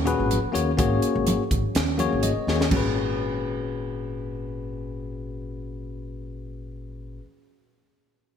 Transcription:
Already playing: D#2
0.05 A#2 C#4 F#4 G#4 B4, closed hi-hat
0.20 G#1
0.31 closed hi-hat, high conga
0.44 muted upright bass stroke
0.52 D#2 A#3 C#4 F#4 G#4 C#5, closed hi-hat
0.77 G#1 A#3 C#4 F#4 G#4 C#5, kick, closed hi-hat, muted conga
1.02 muted upright bass stroke, closed hi-hat, muted conga
1.15 G#1
1.27 closed hi-hat, high conga
1.51 G#1, kick, closed hi-hat, muted conga, low conga
1.75 D#2, snare, closed hi-hat, muted conga
1.98 A#3 C#4 F#4 G#4 C#5, closed hi-hat, high conga
2.13 G#1
2.23 D#5, closed hi-hat, high conga
2.37 muted upright bass stroke
2.47 D#2 A#3 C#4 F#4 G#4 C#5, snare
2.61 snare
2.69 G#1 A#2 C#4 F#4, kick, crash, muted conga
2.75 G#4 B4

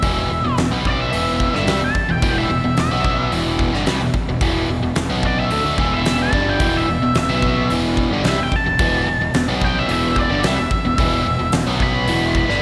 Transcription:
Already playing: E5
0.02 E1 E2 B2 E3, kick, open hi-hat
0.31 E1 E2 B2
0.44 E1 E2 B2
0.58 E1 E2 B2, snare, open hi-hat
0.71 B1 B2 F#3 B3
0.85 D5, kick
1.01 E5
1.12 E1 E2 B2 E3, open hi-hat
1.40 kick
1.54 G1 G2 D3 E5, snare
1.67 C2 C3 G3, snare, open hi-hat
1.81 E1 E2 B2 A5
1.95 muted fingered electric bass stroke, muted overdriven electric guitar stroke, kick
2.09 E1 E2 B2 G5
2.22 E1 E2 B2 E3, kick, open hi-hat
2.38 E5
2.49 E1 E2 B2
2.64 E1 E2 B2
2.77 E1 E2 B2 E5, snare, open hi-hat
2.91 B1 B2 F#3 B3
3.04 kick
3.32 E1 E2 B2 E3, open hi-hat
3.59 kick
3.73 G1 G2 D3, snare
3.86 C2 C3 G3, snare, open hi-hat
4.00 E1 E2 B2
4.14 muted fingered electric bass stroke, muted overdriven electric guitar stroke, kick
4.27 E1 E2 B2
4.41 E1 E2 B2 E3, kick, open hi-hat
4.68 E1 E2 B2
4.82 E1 E2 B2
4.95 E1 E2 B2, snare, open hi-hat
5.09 B1 B2 F#3 B3
5.23 D5, kick
5.40 E5
5.50 D2 D3 A3, open hi-hat
5.64 D2 D3 A3
5.78 E1 E2 B2 E3, kick
5.94 E5
6.05 snare, open hi-hat
6.22 A5
6.32 G1 G2 D3 G3, kick
6.50 G5
6.60 E1 E2 B2 E3, kick, open hi-hat
6.77 E5
6.88 E1 E2 B2
7.01 E1 E2 B2
7.15 E1 E2 B2 E5, snare, open hi-hat
7.29 B1 B2 F#3 B3
7.42 kick
7.70 E1 E2 B2 E3, open hi-hat
7.97 kick
8.10 G1 G2 D3
8.24 C2 C3 G3, snare, open hi-hat
8.29 E5
8.38 E1 E2 B2
8.43 G5
8.52 A5, muted fingered electric bass stroke, muted overdriven electric guitar stroke, kick
8.65 E1 E2 B2
8.79 E1 E2 B2 E3, kick, open hi-hat
9.07 E1 E2 B2
9.20 E1 E2 B2
9.34 E1 E2 B2, snare, open hi-hat
9.47 B1 B2 F#3 B3
9.61 G5, kick
9.79 E5
9.89 E1 E2 B2 E3 E5, open hi-hat
10.16 D5, kick
10.30 G1 G2 D3
10.43 C2 C3 G3 E5, snare, open hi-hat
10.57 E1 E2 B2
10.71 muted fingered electric bass stroke, muted overdriven electric guitar stroke, kick
10.85 E1 E2 B2
10.98 E1 E2 B2 E3, kick, open hi-hat
11.26 E1 E2 B2
11.39 E1 E2 B2
11.52 E1 E2 B2, snare, open hi-hat
11.66 B1 B2 F#3 B3
11.80 B5, kick
12.07 E1 E2 B2 E3, open hi-hat
12.35 B5, kick
12.49 G1 G2 D3, snare

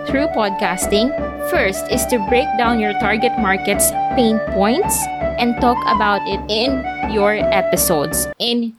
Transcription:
Already playing: D5
0.07 D2 E5, frame drum
0.30 F#5
0.47 A5
0.61 F#5, frame drum
0.66 F#5
0.80 E5, frame drum
0.84 E5
1.18 D5, frame drum
1.36 D5
1.54 frame drum
1.72 E5, frame drum
1.91 G5, frame drum
2.11 A5
2.27 G5, frame drum
2.64 F#5, frame drum
2.81 F#5, frame drum
3.01 frame drum
3.18 G5
3.37 F#5, frame drum
3.56 F#5
3.74 E5, frame drum
3.92 G5, frame drum
4.10 E5, frame drum
4.17 F#5
4.22 E5
4.30 D5
4.46 D2 E5, frame drum
4.66 F#5
4.81 A5, frame drum
5.02 F#5, frame drum
5.20 E5, frame drum
5.38 F#5
5.57 A5, frame drum
5.74 C6
5.94 B5, frame drum
6.12 A5, frame drum
6.31 frame drum
6.61 E5 F#5
6.67 E5, frame drum
6.84 F#5
7.03 A5, frame drum
7.20 F#5, frame drum
7.40 E5, frame drum
7.58 E5
7.76 D5, frame drum
8.11 frame drum

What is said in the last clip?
through podcasting. First is to break down your target market's pain points and talk about it in your episodes, in